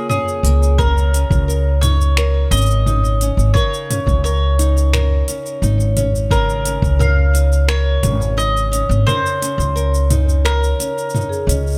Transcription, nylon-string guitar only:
0.00 0.78 C#3 medium
0.00 0.45 A#3 medium
0.00 0.79 F4 medium
0.10 0.86 C#4 medium
0.45 1.13 A#3 medium
0.79 3.54 C#3 medium
0.79 1.48 A#4 medium
1.13 2.52 C#4 medium
1.48 2.18 A#4 medium
1.83 2.86 D#4 medium
2.18 3.56 A#4 medium
2.52 3.22 C#4 medium
2.87 4.58 D#4 medium
3.22 3.91 C#4 medium
3.56 6.30 C#3 medium
3.56 4.24 A#4 medium
3.91 5.28 C#4 medium
4.25 4.93 A#4 medium
4.59 5.62 D#4 medium
4.93 6.31 A#4 medium
5.28 5.96 C#4 medium
5.63 7.32 D#4 medium
5.97 6.65 C#4 medium
6.31 9.06 C#3 medium
6.31 6.99 A#4 medium
6.66 8.02 C#4 medium
6.99 7.68 A#4 medium
7.34 8.36 D#4 medium
7.68 9.07 A#4 medium
8.03 8.71 C#4 medium
8.37 10.09 D#4 medium
8.72 9.41 C#4 medium
9.07 11.77 C#3 medium
9.07 9.75 A#4 medium
9.42 10.79 C#4 medium
9.76 10.44 A#4 medium
10.10 11.13 D#4 medium
10.45 11.77 A#4 medium
10.79 11.48 C#4 medium
11.14 11.77 D#4 medium
11.49 11.77 C#4 medium

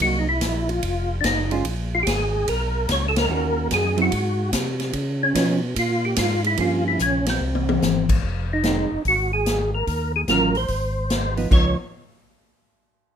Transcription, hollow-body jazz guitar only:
0.01 0.25 F#3 soft
0.01 0.25 A#3 medium
0.01 0.26 D#4 soft
1.51 1.63 G#3 medium
1.51 1.64 C#4 medium
1.51 1.64 F4 medium
3.30 3.92 D#3 soft
3.30 3.93 A#3 soft
3.30 3.93 C#4 soft
3.30 3.93 F#4 soft
3.96 4.09 F#3 medium
3.96 4.10 C4 medium
3.96 4.10 E4 medium
5.34 5.59 F3 medium
5.34 5.59 B3 medium
5.34 5.59 D#4 medium
6.58 7.21 F3 soft
6.58 7.21 A#3 medium
6.58 7.21 C#4 soft
8.64 8.88 D#3 soft
8.64 8.88 G#3 medium
8.64 8.89 C4 medium
10.28 10.53 D#3 soft
10.28 10.53 F#3 medium
10.28 10.53 C#4 medium
10.28 10.53 F4 medium
11.36 11.49 F3 soft
11.36 11.49 B3 medium
11.36 11.50 D#4 medium
11.50 11.75 F3 soft
11.50 11.75 B3 soft
11.50 11.76 D#4 medium

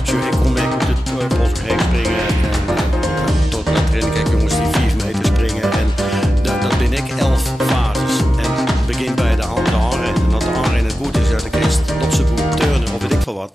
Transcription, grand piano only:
0.08 0.55 C3 medium
0.08 0.55 D#4 medium
0.08 0.55 G4 medium
0.08 0.55 A#4 medium
0.08 0.55 C5 medium
0.57 0.71 C3 medium
0.57 0.71 D#4 medium
0.57 0.71 G4 medium
0.57 0.71 A#4 medium
0.57 0.71 D#5 medium
1.31 1.45 F3 medium
1.31 1.45 D#4 medium
1.31 1.45 F4 medium
1.31 1.45 G#4 medium
1.31 1.45 C5 medium
1.70 1.80 F3 medium
1.70 1.80 D#4 medium
1.70 1.80 F4 medium
1.70 1.80 G#4 medium
1.70 1.80 C5 loud
2.05 2.51 F3 medium
2.05 2.51 D#4 medium
2.05 2.51 F4 medium
2.05 2.51 G#4 medium
2.05 2.51 C5 medium
2.68 2.78 F3 medium
2.68 2.78 D#4 medium
2.68 2.78 F4 medium
2.68 2.78 G#4 medium
2.68 2.78 D5 medium
2.93 3.02 F3 medium
2.93 3.02 D#4 medium
2.93 3.02 F4 medium
2.93 3.02 G#4 medium
2.93 3.02 C5 medium
3.03 3.25 D#3 medium
3.03 3.25 D#4 medium
3.03 3.25 F4 medium
3.03 3.25 G#4 medium
3.03 3.25 C5 loud
3.28 3.42 D#3 medium
3.28 3.42 D#4 medium
3.28 3.42 G4 medium
3.28 3.42 A#4 medium
3.28 3.42 D5 medium
3.66 3.77 D#3 medium
3.66 3.77 D#4 medium
3.66 3.77 G4 medium
3.66 3.77 A#4 medium
3.66 3.77 D5 loud
4.01 4.48 D#3 medium
4.01 4.48 D#4 medium
4.01 4.48 G4 medium
4.01 4.48 A#4 medium
4.01 4.48 D5 medium
4.51 4.65 D#3 medium
4.51 4.65 D#4 medium
4.51 4.65 G4 medium
4.51 4.65 A#4 medium
4.51 4.65 F5 medium
5.24 5.38 G3 medium
5.24 5.38 F4 medium
5.24 5.38 G4 medium
5.24 5.38 B4 medium
5.24 5.38 D5 medium
5.63 5.73 G3 medium
5.63 5.73 F4 medium
5.63 5.73 G4 medium
5.63 5.73 B4 medium
5.63 5.73 D5 loud
5.98 6.45 G3 medium
5.98 6.45 F4 medium
5.98 6.45 G4 medium
5.98 6.45 B4 medium
5.98 6.45 D5 medium
6.47 6.61 G3 medium
6.47 6.61 F4 medium
6.47 6.61 G4 medium
6.47 6.61 B4 medium
6.47 6.61 G5 medium
7.21 7.35 C3 medium
7.21 7.35 D#4 medium
7.21 7.35 G4 medium
7.21 7.35 A#4 medium
7.21 7.35 C5 medium
7.60 7.70 C3 medium
7.60 7.70 D#4 medium
7.60 7.70 G4 medium
7.60 7.70 A#4 medium
7.60 7.70 C5 loud
7.95 8.42 C3 medium
7.95 8.42 D#4 medium
7.95 8.42 G4 medium
7.95 8.42 A#4 medium
7.95 8.42 C5 medium
8.44 8.58 C3 medium
8.44 8.58 D#4 medium
8.44 8.58 G4 medium
8.44 8.58 A#4 medium
8.44 8.58 D#5 medium
9.18 9.32 F3 medium
9.18 9.32 D#4 medium
9.18 9.32 F4 medium
9.18 9.32 G#4 medium
9.18 9.32 C5 medium
9.57 9.67 F3 medium
9.57 9.67 D#4 medium
9.57 9.67 F4 medium
9.57 9.67 G#4 medium
9.57 9.67 C5 loud
9.92 10.38 F3 medium
9.92 10.38 D#4 medium
9.92 10.38 F4 medium
9.92 10.38 G#4 medium
9.92 10.38 C5 medium
10.41 10.55 F3 medium
10.41 10.55 D#4 medium
10.41 10.55 F4 medium
10.41 10.55 G#4 medium
10.41 10.55 D#5 medium
11.14 11.28 D#3 medium
11.14 11.28 D#4 medium
11.14 11.28 G4 medium
11.14 11.28 A#4 medium
11.14 11.28 D5 medium
11.53 11.64 D#3 medium
11.53 11.64 D#4 medium
11.53 11.64 G4 medium
11.53 11.64 A#4 medium
11.53 11.64 D5 loud
11.88 12.35 D#3 medium
11.88 12.35 D#4 medium
11.88 12.35 G4 medium
11.88 12.35 A#4 medium
11.88 12.35 D5 medium
12.37 12.51 D#3 medium
12.37 12.51 D#4 medium
12.37 12.51 G4 medium
12.37 12.51 A#4 medium
12.37 12.51 F5 medium
13.11 13.24 G3 medium
13.11 13.24 F4 medium
13.11 13.24 G4 medium
13.11 13.24 B4 medium
13.11 13.24 D5 medium

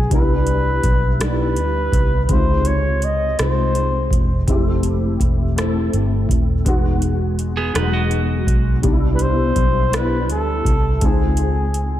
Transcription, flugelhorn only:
0.00 0.10 G#4 medium
0.14 1.18 B4 medium
1.23 2.25 B4 medium
2.25 2.33 B4 medium
2.32 2.69 C5 medium
2.67 3.06 C#5 medium
3.04 3.40 D#5 medium
3.41 4.17 C5 medium
9.15 9.23 B4 medium
9.22 9.97 C5 medium
9.95 10.30 B4 medium
10.31 11.07 A4 medium
11.05 12.00 G#4 medium

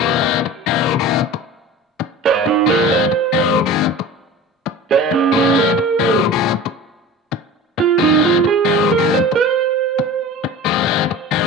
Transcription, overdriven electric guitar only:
0.00 0.20 C3 medium
0.00 0.20 E3 medium
0.00 0.21 A#3 medium
0.00 0.21 D#4 medium
0.21 0.38 C3 medium
0.21 0.38 E3 medium
0.21 0.38 A#3 medium
0.21 0.38 D#4 loud
0.45 muted overdriven electric guitar stroke medium
0.66 0.93 C3 medium
0.66 0.93 E3 medium
0.66 0.92 A#3 medium
0.66 0.92 D#4 loud
1.00 1.19 C3 medium
1.00 1.19 E3 medium
1.00 1.19 A#3 medium
1.00 1.19 D#4 medium
1.34 muted overdriven electric guitar stroke soft
2.00 muted overdriven electric guitar stroke soft
2.46 muted overdriven electric guitar stroke soft
2.66 2.86 F2 medium
2.66 2.87 D#3 medium
2.66 2.87 G#3 medium
2.66 2.88 C4 medium
2.87 3.03 F2 medium
2.87 3.04 D#3 medium
2.87 3.04 G#3 medium
2.87 3.04 C4 medium
3.11 muted overdriven electric guitar stroke soft
3.33 3.59 F2 medium
3.33 3.58 D#3 medium
3.33 3.58 G#3 medium
3.33 3.58 C4 medium
3.66 3.85 F2 medium
3.66 3.85 D#3 medium
3.66 3.85 G#3 medium
3.66 3.85 C4 medium
3.99 muted overdriven electric guitar stroke soft
4.66 muted overdriven electric guitar stroke soft
5.11 muted overdriven electric guitar stroke soft
5.32 5.53 A#2 medium
5.32 5.53 F3 medium
5.32 5.53 G#3 medium
5.32 5.54 C#4 medium
5.54 5.70 A#2 medium
5.54 5.70 F3 medium
5.54 5.70 G#3 medium
5.54 5.70 C#4 loud
5.78 muted overdriven electric guitar stroke soft
5.99 6.25 A#2 medium
5.99 6.25 F3 medium
5.99 6.24 G#3 medium
5.99 6.24 C#4 medium
6.32 6.51 A#2 medium
6.32 6.51 F3 medium
6.32 6.51 G#3 medium
6.32 6.51 C#4 medium
6.66 muted overdriven electric guitar stroke medium
7.32 muted overdriven electric guitar stroke soft
7.78 muted overdriven electric guitar stroke soft
7.98 8.19 F2 medium
7.98 8.19 D#3 medium
7.98 8.19 G#3 medium
7.98 8.20 C4 medium
8.20 8.36 F2 medium
8.20 8.36 D#3 medium
8.20 8.36 G#3 medium
8.20 8.36 C4 medium
8.44 muted overdriven electric guitar stroke soft
8.65 8.91 F2 medium
8.65 8.91 D#3 medium
8.65 8.90 G#3 medium
8.65 8.90 C4 loud
8.98 9.18 F2 medium
8.98 9.18 D#3 medium
8.98 9.17 G#3 medium
8.98 9.17 C4 medium
9.32 muted overdriven electric guitar stroke medium
9.99 muted overdriven electric guitar stroke soft
10.44 muted overdriven electric guitar stroke soft
10.65 10.85 F2 medium
10.65 10.86 D#3 medium
10.65 10.86 G#3 medium
10.65 10.86 C4 medium
10.86 11.02 F2 medium
10.86 11.03 D#3 medium
10.86 11.03 G#3 medium
10.86 11.03 C4 medium
11.11 muted overdriven electric guitar stroke soft
11.31 11.46 F2 medium
11.31 11.46 D#3 medium
11.31 11.46 G#3 medium
11.31 11.46 C4 loud

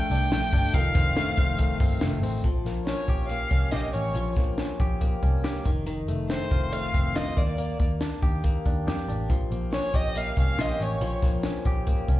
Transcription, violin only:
0.00 0.76 G5 medium
0.74 2.02 F5 loud
2.86 3.26 C#5 medium
3.29 3.73 F5 medium
3.71 3.92 D#5 medium
3.92 4.33 C#5 medium
6.30 6.74 C5 medium
6.73 7.17 F5 medium
7.15 7.39 D#5 medium
7.38 7.80 D5 medium
9.72 9.97 C#5 medium
9.95 10.19 D#5 medium
10.17 10.38 F5 medium
10.39 10.62 F5 medium
10.61 10.84 D#5 medium
10.83 11.24 C#5 medium

